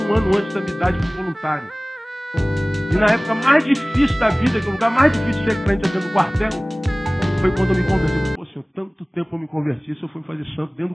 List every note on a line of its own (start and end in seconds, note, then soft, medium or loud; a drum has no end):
0.00 0.95 E3 medium
0.00 0.96 A3 medium
0.00 0.97 D4 medium
0.00 0.98 G4 medium
0.00 1.34 G4 medium
0.00 0.99 C5 medium
0.15 0.28 E2 medium
0.15 kick medium
0.15 closed hi-hat soft
0.33 cross-stick medium
0.33 closed hi-hat medium
0.50 closed hi-hat soft
0.68 muted fingered electric bass stroke soft
0.68 closed hi-hat medium
0.84 0.99 F2 medium
0.84 kick medium
0.84 closed hi-hat soft
1.00 kick medium
1.00 snare medium
1.35 1.72 A4 medium
1.70 1.99 C5 medium
1.98 2.06 A#4 medium
2.05 3.08 B4 medium
2.34 5.07 E3 medium
2.34 5.08 A3 medium
2.34 5.09 D4 medium
2.34 kick loud
2.38 2.80 G1 loud
2.38 5.10 G4 medium
2.38 5.12 B4 medium
2.38 closed hi-hat medium
2.57 closed hi-hat medium
2.74 closed hi-hat medium
2.91 kick medium
2.91 closed hi-hat soft
3.07 3.59 D5 loud
3.07 finger snap medium
3.07 snare medium
3.07 closed hi-hat medium
3.25 closed hi-hat soft
3.42 closed hi-hat medium
3.60 closed hi-hat soft
3.75 4.47 E5 loud
3.75 closed hi-hat loud
3.95 kick medium
3.95 closed hi-hat soft
4.08 muted fingered electric bass stroke soft
4.08 kick medium
4.08 closed hi-hat medium
4.30 4.47 E1 medium
4.30 4.45 B3 soft
4.30 4.44 F#4 soft
4.30 4.44 A4 medium
4.30 closed hi-hat soft
4.46 4.73 F#1 loud
4.46 4.82 D5 loud
4.46 finger snap medium
4.46 snare loud
4.46 closed hi-hat medium
4.62 closed hi-hat soft
4.80 5.48 B4 loud
4.80 closed hi-hat medium
4.99 5.15 F#1 medium
4.99 closed hi-hat medium
5.09 6.46 E3 medium
5.09 6.48 A3 medium
5.14 5.57 G1 loud
5.14 6.49 G3 medium
5.14 6.48 D4 medium
5.14 closed hi-hat medium
5.18 6.51 B4 medium
5.33 closed hi-hat medium
5.50 5.65 A4 medium
5.50 closed hi-hat medium
5.66 kick medium
5.66 closed hi-hat soft
5.84 6.56 F#4 loud
5.84 finger snap medium
5.84 snare medium
5.84 closed hi-hat medium
6.01 closed hi-hat medium
6.19 closed hi-hat medium
6.35 kick loud
6.35 closed hi-hat soft
6.49 7.19 E3 medium
6.49 7.19 A3 soft
6.49 7.20 D4 soft
6.49 7.20 G5 soft
6.49 closed hi-hat loud
6.53 7.21 B4 medium
6.71 closed hi-hat soft
6.84 muted fingered electric bass stroke soft
6.84 kick medium
6.84 closed hi-hat medium
6.88 7.57 G#4 medium
7.06 7.18 F#1 medium
7.06 7.21 B3 medium
7.06 7.20 F#4 medium
7.06 7.20 A4 medium
7.06 closed hi-hat medium
7.19 7.36 G1 loud
7.19 7.88 G3 medium
7.19 7.27 A#3 medium
7.19 7.88 D4 medium
7.19 7.90 F4 medium
7.19 finger snap medium
7.19 snare medium
7.19 closed hi-hat medium
7.23 7.92 B2 medium
7.23 7.90 G#4 medium
7.38 7.51 B1 medium
7.38 kick medium
7.38 closed hi-hat medium
7.56 7.83 B1 medium
7.56 8.36 C5 loud
7.56 closed hi-hat medium
7.74 closed hi-hat soft
7.85 8.36 E3 medium
7.85 8.36 A3 medium
7.85 8.36 D4 medium
7.85 kick loud
7.89 8.32 C2 medium
7.89 8.36 G4 medium
7.89 8.36 A4 medium
7.89 closed hi-hat medium
8.08 closed hi-hat medium
8.25 closed hi-hat medium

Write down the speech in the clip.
um ano antes da minha idade, fui voluntário. E na época mais difícil da vida, que é o lugar mais difícil de ser crente é dentro do quartel, foi quando eu me converti. Eu falei, pô, senhor, tanto tempo eu me converti, se eu fui fazer santo dentro